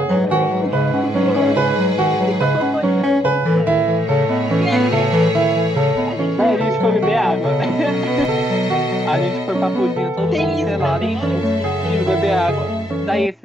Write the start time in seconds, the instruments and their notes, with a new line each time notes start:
Already playing: grand piano G#4, marimba F#5
0.09 cello G#2, bass clarinet F#3, violin section G#4 B4, marimba B4
0.30 bass clarinet D#3, grand piano F#4, marimba G#5
0.52 bass clarinet F#3, marimba B4
0.73 bass clarinet C#3, grand piano B4, marimba D#5
0.93 bass clarinet C#4, marimba F#5
1.14 bass clarinet F#3, grand piano C#4, marimba B4
1.35 bass clarinet C#4, marimba C#5
1.56 bass clarinet C#3, grand piano B4, marimba G#5
1.76 bass clarinet F#3, marimba B4
1.98 bass clarinet D#3, grand piano F#4, marimba G#5
2.19 bass clarinet F#3, marimba B4
2.40 bass clarinet C#3, grand piano B4, marimba D#5
2.61 bass clarinet C#4, marimba F#5
2.83 bass clarinet F#3, grand piano C#4, marimba B4
3.03 bass clarinet C#4, marimba C#5
3.24 bass clarinet C#3, grand piano B4, marimba G#5
3.45 cello A2, bass clarinet E3, violin section G#4 C#5, marimba A4
3.66 bass clarinet D#3, grand piano E4, marimba E5
3.88 bass clarinet E3, marimba A4
4.08 bass clarinet C#3, grand piano A4, marimba C#5
4.29 bass clarinet B3, marimba D#5
4.50 bass clarinet E3, grand piano C#4, marimba A4
4.72 bass clarinet B3, marimba B4
4.92 bass clarinet C#3, grand piano A4, marimba E5
5.13 bass clarinet E3, marimba A4
5.35 bass clarinet D#3, grand piano E4, marimba E5
5.56 bass clarinet E3, marimba A4
5.76 bass clarinet C#3, grand piano A4, marimba C#5
5.97 bass clarinet B3, marimba D#5
6.18 bass clarinet E3, grand piano C#4, marimba A4
6.39 bass clarinet B3, marimba B4
6.60 bass clarinet C#3, grand piano A4, marimba E5
6.80 cello B2, bass clarinet F#3, marimba A4, violin section A4 D#5
7.02 bass clarinet D#3, grand piano F#4, marimba F#5
7.23 bass clarinet F#3, marimba A4
7.44 bass clarinet C#3, grand piano A4, marimba C#5
7.65 bass clarinet B3, marimba D#5
7.86 bass clarinet F#3, grand piano C#4, marimba A4
8.07 bass clarinet B3, marimba B4
8.28 bass clarinet C#3, grand piano A4, marimba F#5
8.50 bass clarinet F#3, marimba A4
8.70 bass clarinet D#3, grand piano F#4, marimba F#5
8.91 bass clarinet F#3, marimba A4
9.12 bass clarinet C#3, grand piano A4, marimba C#5
9.34 bass clarinet B3, marimba D#5
9.54 bass clarinet F#3, grand piano C#4, marimba A4
9.75 bass clarinet B3, marimba B4
9.96 bass clarinet C#3, grand piano A4, marimba F#5
10.17 cello F#2, bass clarinet E3, violin section A4 E5, marimba A4
10.38 bass clarinet D#3, grand piano E4, marimba F#5
10.59 bass clarinet E3, marimba A4
10.80 bass clarinet C#3, grand piano G#4, marimba D#5
11.02 bass clarinet A3, marimba E5
11.22 bass clarinet E3, grand piano C#4, marimba A4
11.43 bass clarinet A3, marimba C#5
11.64 bass clarinet C#3, grand piano G#4, marimba F#5
11.84 bass clarinet E3, marimba A4
12.05 bass clarinet D#3, grand piano E4, marimba F#5
12.26 bass clarinet E3, marimba A4
12.47 bass clarinet C#3, grand piano G#4, marimba D#5
12.69 bass clarinet A3, marimba E5
12.90 bass clarinet E3, grand piano C#4, marimba A4
13.11 bass clarinet A3, marimba C#5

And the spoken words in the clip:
atrapalhou a foto dos outros. Mano. Ficou olhando, mano. E aí, a gente. Daí a gente foi beber água. A gente foi pra cozinha, todo Tem mundo isso pelado, também, olha, eu tipo, esqueci. indo beber água. Daí esse